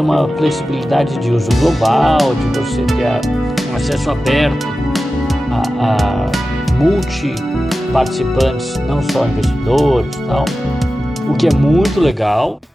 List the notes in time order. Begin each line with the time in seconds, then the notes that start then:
Already playing: D#3 F3 A3 C4 D#4 F4 A4
0.12 E3 F#3 A#3 C#4 E4 F#4 A#4, muted clean electric guitar stroke
0.29 muted clean electric guitar stroke
0.46 F#3 C#4 E4 A#4 C#5
0.64 muted clean electric guitar stroke
0.80 muted clean electric guitar stroke
0.98 muted clean electric guitar stroke
1.15 F#3 C#4 E4 A#4
1.33 muted clean electric guitar stroke
1.50 B1 D3 F#3 A3 B3 D4 F#4 A4 B4 B5, kick, closed hi-hat, crash
1.85 A3, closed hi-hat
2.02 B1 D3 F#3 A3 B3 C#4 D4 F#4 B4
2.20 snare, closed hi-hat, tambourine
2.36 A1 D3 A3 B3 D4 F#4 A4 D5
2.54 F#3 B3 D4 B4, closed hi-hat
2.69 B1 B3
2.89 F#3 A3 D4 A4, kick, closed hi-hat
3.21 A1 D3 A3 B3 D4, closed hi-hat
3.58 snare, closed hi-hat, tambourine
3.74 B1 D3 A3 B3 F#4
3.92 G1, closed hi-hat
4.10 A1
4.26 B1 D3 F#3 A3 B3 D4 A4, closed hi-hat
4.61 F#3 A3 B3 D4 B4, closed hi-hat
4.77 B1 D3 A3 B3 C#4 F#4
4.95 snare, closed hi-hat, tambourine
5.12 D2 D3 A3 B3 C#4 F#4
5.30 F#3 B3 D4 B4, kick, closed hi-hat
5.41 C#4
5.47 B1 B3
5.64 B2, closed hi-hat
5.82 B2 F#3 A3 D4 A4
5.98 D3 F#3 A3 B3 D4 F#4 B4, kick, closed hi-hat
6.16 B1
6.33 B1 F#3 B3 D4 B4, snare, closed hi-hat, tambourine
6.50 D3 A3 B3 F#4
6.68 B1 E3 G3 B3 F#4 F#5 E6, kick, closed hi-hat
7.03 closed hi-hat
7.37 D4, closed hi-hat
7.54 B1 E3 G3 B3 E4 F#4
7.71 F#4, snare, closed hi-hat, tambourine
7.88 B1 E3 G3 B3 F#4
8.06 F#4, closed hi-hat
8.23 A1
8.40 B3, kick, closed hi-hat
8.75 B1 E3 G3 B3 A4, closed hi-hat
8.93 D4
9.09 C#4, snare, closed hi-hat, tambourine
9.26 A1 E3 G3 B3 F#4
9.43 B1 C#3 F#3 A3 F#4 A4 C#6, kick, closed hi-hat
9.61 A1
9.78 B1, closed hi-hat
10.12 A3, closed hi-hat
10.29 B1 C#3 F#3 A3 C#4
10.47 B3, snare, closed hi-hat, tambourine
10.64 C#2 C#3 F#3 A3 A4
10.82 kick, closed hi-hat
10.99 B1
11.16 B2 A3, closed hi-hat
11.33 B2
11.50 C#3 F#3 A3 F#4, kick, closed hi-hat
11.68 B1
11.85 snare, closed hi-hat, tambourine
12.01 B1 C#3 F#3 A3 A4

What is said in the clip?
uma flexibilidade de uso global, de você ter a, um acesso aberto a, a multi participantes, não só investidores tal, o que é muito legal.